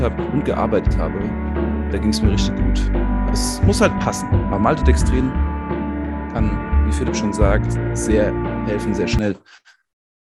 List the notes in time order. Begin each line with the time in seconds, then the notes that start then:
Already playing: D2 D3 F#3 A3 D4 E4 F#4 A4
0.17 D3 F#3 A3 E4 F#4 A4, snare, ride
0.51 D3 F#3 A3 D4 E4 F#4 A4, ride
0.68 E4 F#4 A4
0.86 D3 F#3, kick, ride
1.03 E4 F#4 A4
1.19 D2 A3 E4 F#4 A4, ride
1.55 D3 A3 E4 F#4 A4, snare, ride
1.72 E4 F#4 A4
1.90 A3 E4 F#4 A4, ride
2.23 G1 G2 D3 G3 B3 D4 G4 B4, kick, ride
2.58 G1 G3 D4 G4 B4, ride
2.93 G3 B3 D4 G4 B4, snare, ride
3.26 G2 D3 G3 B3 D4 G4 B4, ride
3.45 D4 G4 B4
3.62 G2 B3, kick, ride
3.80 D4 G4 B4
3.96 G1 G3 D4 G4 B4, ride
4.31 G2 G3 D4 E4 G4 B4, kick, snare, ride
4.47 F#2 D4 G4 B4
4.65 E2 G3 D4 G4 B4, ride
4.82 D2
4.99 D2 D3 F#3 A3 D4 E4 F#4 A4, kick, crash
5.34 D2 A3 E4 F#4 A4, ride
5.69 D3 A3 E4 F#4 A4, snare, ride
6.03 D3 F#3 A3 D4 E4 F#4 A4, ride
6.20 E4 F#4 A4
6.38 D3, kick, ride
6.55 E4 F#4 A4
6.72 D2 A3 E4 F#4 A4, ride
7.06 D3 A3 E4 F#4 A4, snare, ride
7.24 E4 F#4 A4
7.41 A#1 A#2 D3 A#3 D4 F4 A#4, kick, ride
7.75 A#2 F3 A#3 D4 F4 A#4, ride
8.09 A#1 A#3 D4 F4 A#4, ride
8.43 A#2 D3 F3 A#3 D4 F4 A#4, snare, ride
8.78 A#3 D4 F4 A#4, ride
8.95 A#3 D4 F4 A#4
9.13 A#2 D4, kick, ride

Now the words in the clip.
habe und gearbeitet habe, da ging es mir richtig gut. Es muss halt passen. Aber Maltodextrin kann, wie Philipp schon sagt, sehr helfen, sehr schnell.